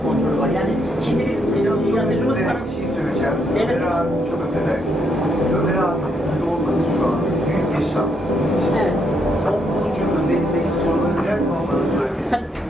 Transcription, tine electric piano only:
X:1
M:4/4
L:1/8
Q:1/4=140
K:Am
V:1 name="Tine electric piano"
[A,CEGB]3 [A,CEGB]2 [A,CEGB]3 | [A,CEGB]3 [A,CEGB]2 [A,CEGB]2 z | [B,DEGB]3 [B,DEGB]2 [B,DEGB]3 | [B,DEGB]3 [B,DEGB]2 z2 [B,DEGd] |
[A,DFGB]3 [A,DFGB]2 [A,DFGB]3 | [A,DFGB]3 [A,DFGB]2 [A,DFGB]2 z | [CDEGB]3 [CDEGB]2 [CDEGB]3 |]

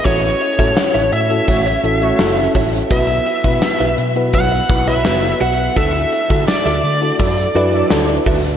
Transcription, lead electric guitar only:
X:1
M:4/4
L:1/16
Q:1/4=84
K:Bmix
V:1 name="Lead electric guitar"
c6 e8 z2 | e6 z2 f3 e3 f2 | e4 =d8- d2 z2 |]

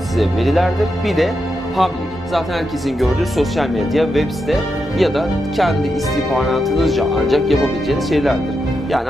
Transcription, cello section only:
X:1
M:4/4
L:1/16
Q:1/4=80
K:Gm
V:1 name="Cello section" clef=bass
F,,12- F,,3 z | G,,2 G,,2 G,,2 G,,2 G,,2 G,,2 G,,2 G,,2 | C,2 C,2 C,2 C,2 C,2 C,2 C,2 C,2 |]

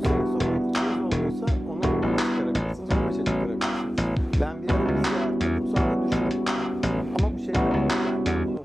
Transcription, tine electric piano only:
X:1
M:4/4
L:1/8
Q:"Swing 16ths" 1/4=84
K:Amix
V:1 name="Tine electric piano"
[G,B,DEF]4- [G,B,DEF] [G,B,DEF]2 z | [G,B,CEF]4- [G,B,CEF] [G,B,CEF]3 | [G,B,CEF]4- [G,B,CEF] [G,B,CEF]3 |]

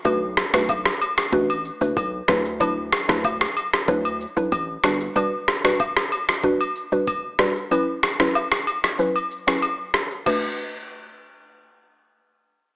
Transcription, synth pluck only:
X:1
M:4/4
L:1/16
Q:1/4=94
K:Bm
V:1 name="Synth pluck"
[A,DFB] z2 [A,DFB] z4 [A,DFB] z2 [A,DFB] z2 [F,DEB] z | [F,DEB] z2 [F,DEB] z4 [F,DEB] z2 [F,DEB] z2 [G,DFB]2 | [G,DFB] z2 [G,DFB] z4 [G,DFB] z2 [G,DFB] z2 [G,DFB] z | [F,CEB] z2 [F,CEB] z4 [F,CEB] z2 [F,CEB] z4 |
[A,DFB]16 |]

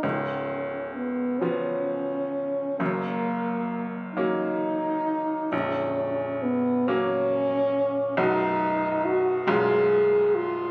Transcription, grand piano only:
X:1
M:6/8
L:1/8
Q:3/8=45
K:F#
V:1 name="Grand piano" clef=bass
[C,,,C,,]3 [E,B,C]3 | [F,,,F,,]3 [F,A,C]3 | [A,,,,A,,,]3 [F,A,C]3 | [B,,,,B,,,F,DF]3 [B,,,,B,,,G,CE]3 |]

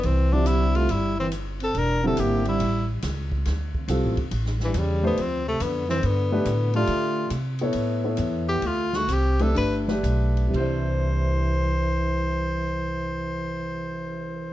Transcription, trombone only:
X:1
M:4/4
L:1/8
Q:"Swing" 1/4=140
K:C
V:1 name="Trombone" clef=bass
E, F, G, A, G, E, z C | D ^B, _B, G,2 z3 | z4 z G,, _D, =D, | F, C, D, E, D,3 A,- |
A,2 z4 z B, | A, A, C C D z3 | E,8- | E,8 |]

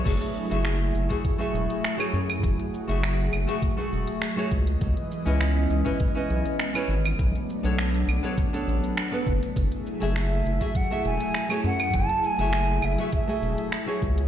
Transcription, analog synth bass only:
X:1
M:4/4
L:1/16
Q:1/4=101
K:F#m
V:1 name="Analog synth bass" clef=bass
F,,, z2 F,,,3 F,,, z3 E,,, z3 F,,2 | F,,, z2 F,,,3 F,,, z3 E,,, z3 C,,2 | C,, z2 C,,3 C,, z3 B,,, z3 G,,,2 | B,,, z2 B,,,3 B,,, z3 A,,, z3 F,,, z |
F,,, z2 F,,,3 F,,, z3 E,,, z3 F,,2 | F,,, z2 F,,,3 F,,, z3 E,,, z3 C,,2 |]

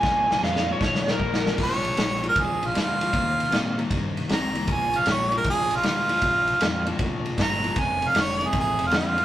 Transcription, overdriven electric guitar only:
X:1
M:4/4
L:1/8
Q:"Swing" 1/4=155
K:Eb
V:1 name="Overdriven electric guitar" clef=bass
[B,,F,]2 [B,,G,] [B,,F,] [B,,F,]2 [B,,G,] [B,,F,] | [B,,F,]2 [B,,G,] [B,,F,] [B,,F,]2 [B,,G,] [B,,F,] | [E,B,]2 [E,C] [E,B,] [E,B,]2 [E,C] [E,B,] | [B,,F,]2 [B,,G,] [B,,F,] [B,,F,]2 [B,,G,] [B,,F,] |
[B,,F,]2 [B,,G,] [B,,F,] [B,,F,]2 [B,,G,] [B,,F,] | [F,,C,]2 [F,,D,] [F,,C,] [F,,C,]2 [F,,D,] [F,,C,] |]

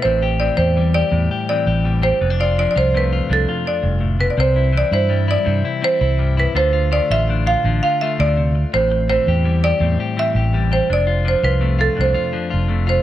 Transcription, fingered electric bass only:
X:1
M:12/8
L:1/8
Q:3/8=110
K:Am
V:1 name="Fingered electric bass" clef=bass
A,,,3 E,,3 E,, z2 A,,,3 | F,,,3 C,,3 C,, z2 F,,,3 | C,,3 G,,3 G,, z2 C,,3 | D,,3 A,,,3 A,,, z2 D,,3 |
A,,,3 E,,3 E,, z2 A,,,3 | F,,,3 C,,3 C,, z2 F,,,3 |]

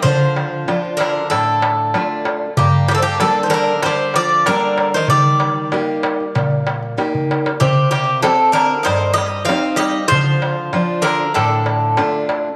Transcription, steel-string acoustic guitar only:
X:1
M:4/4
L:1/8
Q:1/4=96
K:Dphr
V:1 name="Steel-string acoustic guitar"
D,2 [F,DF]2 A,,2 [A,DF]2 | G,,2 [G,B,D]2 D,2 [G,B,D]2 | E,2 [B,EG]2 B,,2 [B,EG]2 | C,2 [CGe]2 G,,2 [CEG]2 |
D,2 [F,DF]2 A,,2 [A,DF]2 |]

